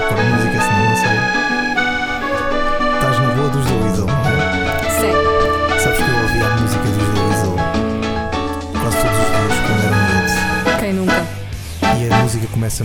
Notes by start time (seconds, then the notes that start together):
Already playing: C#3 C#4 E4 A4 F#5
0.00 A4 C#5 E5
0.16 F#3 B3 D#4 A4 B4 D#5 G#5
0.31 B3 D#4 A4 B4 D#5
0.45 muted cavaquinho stroke
0.58 A4 B4 D#5 A5
0.75 F#3 B3 D#4 A4
1.03 D#4 A4 B4 D#5 G#5
1.17 A4 B4 D#5
1.33 E3 B3 D4 E4 G#4 B4 D5
1.49 B3 D4 G#4 B4 D5
1.62 muted cavaquinho stroke
1.76 B3 D4 G#4 B4 D5 F#5
1.92 B2
2.07 G#4 B4 D5
2.20 B3 D4 E4 G#4 B4 C#5 D5
2.34 G#4 B4 D5
2.50 E3 B3 D4 E4 G#4 B4 D5
2.65 G#4 B4 D5
2.78 B3 D4 G#4 D5, muted cavaquinho stroke
2.92 G#4 B4 D5
3.08 B2
3.23 B3 D4 G#4
3.35 E4 G#4 B4 D5
3.50 G#4 B4 D5
3.66 F#2 F#3 C#4 E4 F#4 A4 C#5 E5, kick, cross-stick, closed hi-hat
3.80 A4 C#5 E5, closed hi-hat
3.94 muted cavaquinho stroke, closed hi-hat
4.07 C#3 A4 C#5 E5, kick, cross-stick
4.24 F#2 C#3 C#4 E4 A4 F#5, kick, closed hi-hat
4.39 A4 C#5 E5, cross-stick, closed hi-hat
4.52 C#4 E4 F#4 A4 C#5 E5, closed hi-hat
4.65 C#3 A4 C#5 E5, kick, cross-stick, closed hi-hat
4.82 D3 A3 D4 E4 A4 D5 E5, kick, closed hi-hat
4.97 A3 E4 A4 D5 E5, cross-stick, closed hi-hat
5.11 D5, muted cavaquinho stroke, closed hi-hat
5.23 D3 A4 D5 E5, kick, closed hi-hat
5.40 A2 D3 A3 E4 A4, kick, cross-stick, closed hi-hat
5.69 D4 A4 D5 E5 F#5, cross-stick, closed hi-hat
5.83 A4 D5 E5, kick, closed hi-hat
5.99 E3 B3 D4 E4 G#4 B4 D5 G#5, kick, cross-stick, closed hi-hat
6.14 G#4 B4 D5, closed hi-hat
6.28 muted cavaquinho stroke, closed hi-hat
6.40 B2 G#4 B4 D5, kick, cross-stick, closed hi-hat
6.57 B2 E3 B3 D4 G#4, kick, closed hi-hat
6.72 G#4 B4 D5, cross-stick
6.85 B3 D4 E4 G#4 B4 D5, closed hi-hat
6.98 E3 G#4 B4 D5, kick, cross-stick, closed hi-hat
7.15 E3 A3 C#4 G#4 A4 C#5 E5 G#5, kick, closed hi-hat
7.30 A3 C#4 G#4 C#5 E5 G#5, cross-stick
7.44 muted cavaquinho stroke, closed hi-hat
7.56 E3 C#5 E5 G#5, kick, closed hi-hat
7.74 A2 E3 A3 C#4 G#4, kick, cross-stick, closed hi-hat
7.89 closed hi-hat
8.02 A4 C#5 E5 G#5, cross-stick, closed hi-hat
8.16 C#5 E5 G#5, kick
8.32 D3 A3 C#4 F#4 A4 C#5 D5, kick, cross-stick, closed hi-hat
8.47 A4 C#5 D5, closed hi-hat
8.61 muted cavaquinho stroke, closed hi-hat
8.73 A2 A4 C#5 D5, kick, cross-stick
8.91 A2 D3 A3 C#4 F#4 E5, kick, closed hi-hat
9.05 A4 C#5 D5, cross-stick, closed hi-hat
9.19 A3 C#4 F#4 A4 C#5 D5, closed hi-hat
9.32 C#3 A4 C#5 D5, kick, cross-stick, closed hi-hat
9.49 B2 F#3 A3 D#4 A4 B4 D#5 F#5, kick, closed hi-hat
9.64 F#3 A3 D#4 A4 B4 D#5, cross-stick, closed hi-hat
9.77 muted cavaquinho stroke, closed hi-hat
9.90 B2 A4 B4 D#5 G#5, kick, closed hi-hat
10.07 F#2 D#3 F#3 A3 D#4, kick, cross-stick, closed hi-hat
10.35 D#4 A4 B4 D#5, cross-stick, closed hi-hat
10.49 A4 B4 D#5, kick, closed hi-hat
10.65 E3 G#3 B3 E4 G#4 B4 E5 G#5, kick, snare
11.06 E3 G#3 B3 E4 G#4 B4 E5 G#5, kick, snare
11.82 A2 G3 A3 C#4 G4 A4 C#5 E5 G5 A5, kick, snare
12.10 A2 G3 A3 C#4 G4 A4 C#5 E5 G5 A5, kick, snare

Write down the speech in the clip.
que pôr a música, senão não sei. Estás na boa dos The Weasel, não é? Sim. Sabes que eu ouvia a música dos The Weasel quase todos os dias quando era miúdo. Quem nunca? E a música começa